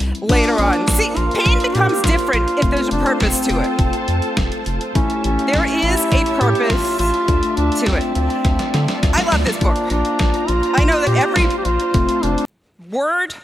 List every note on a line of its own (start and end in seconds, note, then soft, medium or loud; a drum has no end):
0.00 0.13 C2 medium
0.00 0.25 G3 medium
0.00 0.25 C4 medium
0.00 0.25 E4 medium
0.00 closed hi-hat medium
0.15 closed hi-hat medium
0.29 0.42 A#1 loud
0.29 2.58 A#3 medium
0.29 2.60 D4 medium
0.29 2.58 D4 medium
0.29 0.56 D4 loud
0.29 2.58 F4 medium
0.29 2.60 A#4 medium
0.29 4.91 C5 medium
0.29 2.60 F5 medium
0.29 kick loud
0.29 closed hi-hat medium
0.29 crash medium
0.44 closed hi-hat medium
0.58 0.71 A#1 loud
0.58 1.18 D4 loud
0.58 closed hi-hat medium
0.73 closed hi-hat medium
0.87 1.00 A#1 loud
0.87 kick loud
0.87 snare loud
0.87 closed hi-hat medium
1.02 closed hi-hat medium
1.17 1.29 A#1 loud
1.17 1.77 F4 loud
1.17 closed hi-hat medium
1.31 closed hi-hat soft
1.46 1.58 A#1 loud
1.46 kick loud
1.46 closed hi-hat medium
1.60 closed hi-hat medium
1.75 1.88 A#2 loud
1.75 2.06 G4 loud
1.75 closed hi-hat medium
1.89 closed hi-hat soft
2.04 2.17 A#1 medium
2.04 2.33 F4 loud
2.04 kick loud
2.04 snare loud
2.04 closed hi-hat medium
2.19 closed hi-hat medium
2.33 2.46 A#1 medium
2.33 2.87 F4 loud
2.33 closed hi-hat medium
2.48 closed hi-hat medium
2.62 2.75 F1 loud
2.62 4.91 A3 medium
2.62 4.91 C4 medium
2.62 4.93 F4 medium
2.62 4.91 F4 medium
2.62 4.93 A4 medium
2.62 4.93 A5 medium
2.62 kick loud
2.62 closed hi-hat medium
2.77 closed hi-hat medium
2.91 3.04 F1 loud
2.91 3.19 D4 medium
2.91 closed hi-hat medium
3.06 closed hi-hat medium
3.20 3.33 F1 loud
3.20 4.62 C4 medium
3.20 kick loud
3.20 snare loud
3.20 closed hi-hat medium
3.35 closed hi-hat medium
3.49 3.62 F1 loud
3.49 closed hi-hat medium
3.64 closed hi-hat soft
3.79 3.91 F1 loud
3.79 kick loud
3.79 closed hi-hat medium
3.93 closed hi-hat medium
4.08 4.21 F2 loud
4.08 closed hi-hat medium
4.22 closed hi-hat soft
4.37 4.50 F1 medium
4.37 kick loud
4.37 snare loud
4.37 closed hi-hat medium
4.52 closed hi-hat medium
4.66 4.79 F1 medium
4.66 closed hi-hat medium
4.81 closed hi-hat medium
4.95 5.08 A1 loud
4.95 7.24 A3 medium
4.95 7.24 C#4 medium
4.95 5.22 C#4 loud
4.95 7.24 E4 medium
4.95 7.26 G4 medium
4.95 7.26 C#5 medium
4.95 9.57 E5 medium
4.95 9.57 A5 medium
4.95 kick loud
4.95 closed hi-hat medium
5.10 closed hi-hat medium
5.24 5.37 A1 loud
5.24 5.84 C#4 loud
5.24 closed hi-hat medium
5.39 closed hi-hat medium
5.53 5.66 A1 loud
5.53 kick loud
5.53 snare loud
5.53 closed hi-hat medium
5.68 closed hi-hat medium
5.83 5.95 A1 loud
5.83 6.40 E4 loud
5.83 closed hi-hat medium
5.97 closed hi-hat medium
6.12 6.24 A1 loud
6.12 kick loud
6.12 closed hi-hat medium
6.26 closed hi-hat medium
6.41 6.54 A2 loud
6.41 6.71 G4 loud
6.41 closed hi-hat medium
6.55 closed hi-hat soft
6.70 6.83 A1 medium
6.70 6.99 F4 loud
6.70 kick loud
6.70 snare loud
6.70 closed hi-hat medium
6.85 closed hi-hat medium
6.99 7.12 A1 medium
6.99 7.53 F4 loud
6.99 closed hi-hat medium
7.14 closed hi-hat medium
7.28 7.41 D2 loud
7.28 9.57 A3 medium
7.28 9.57 D4 medium
7.28 12.45 F4 medium
7.28 9.57 F4 medium
7.28 11.90 D5 medium
7.28 kick loud
7.28 closed hi-hat medium
7.43 closed hi-hat medium
7.57 7.70 D2 loud
7.57 7.85 D4 medium
7.57 closed hi-hat medium
7.72 closed hi-hat medium
7.86 7.99 D2 loud
7.86 9.28 C4 medium
7.86 kick loud
7.86 snare loud
7.86 closed hi-hat medium
8.01 closed hi-hat medium
8.15 8.28 D2 loud
8.15 closed hi-hat medium
8.30 closed hi-hat soft
8.45 8.57 D2 loud
8.45 kick loud
8.45 snare medium
8.45 closed hi-hat medium
8.59 snare medium
8.59 closed hi-hat medium
8.74 8.87 D3 loud
8.74 snare medium
8.74 closed hi-hat medium
8.88 snare medium
8.88 closed hi-hat soft
9.03 9.16 D2 medium
9.03 kick loud
9.03 snare medium
9.03 closed hi-hat medium
9.18 snare medium
9.18 closed hi-hat medium
9.32 9.45 D2 medium
9.32 snare loud
9.32 open hi-hat medium
9.47 snare medium
9.47 closed hi-hat medium
9.61 9.74 A#1 loud
9.61 11.90 A#3 medium
9.61 9.88 D4 loud
9.61 11.90 D4 medium
9.61 11.90 F4 medium
9.61 12.45 C5 medium
9.61 11.92 A#5 medium
9.61 kick loud
9.61 closed hi-hat medium
9.76 closed hi-hat medium
9.90 10.03 A#1 loud
9.90 10.50 D4 loud
9.90 closed hi-hat medium
10.05 closed hi-hat medium
10.19 10.32 A#1 loud
10.19 kick loud
10.19 snare loud
10.19 closed hi-hat medium
10.34 closed hi-hat medium
10.48 10.61 A#1 loud
10.48 11.08 F4 loud
10.48 closed hi-hat medium
10.63 closed hi-hat soft
10.78 10.90 A#1 loud
10.78 kick loud
10.78 closed hi-hat medium
10.92 closed hi-hat medium
11.07 11.19 A#2 loud
11.07 11.37 G4 loud
11.07 closed hi-hat medium
11.21 closed hi-hat soft
11.36 11.49 A#1 medium
11.36 11.57 F4 loud
11.36 kick loud
11.36 snare loud
11.36 closed hi-hat medium
11.50 closed hi-hat medium
11.58 11.66 G4 medium
11.65 11.78 A#1 medium
11.65 12.25 F4 loud
11.65 closed hi-hat medium
11.80 closed hi-hat medium
11.94 12.07 F1 loud
11.94 12.45 A3 medium
11.94 12.45 C4 medium
11.94 12.45 F4 medium
11.94 12.45 A4 medium
11.94 12.45 A5 medium
11.94 kick loud
11.94 closed hi-hat medium
12.09 closed hi-hat medium
12.23 12.36 F1 loud
12.23 12.45 D4 medium
12.23 closed hi-hat medium
12.38 closed hi-hat medium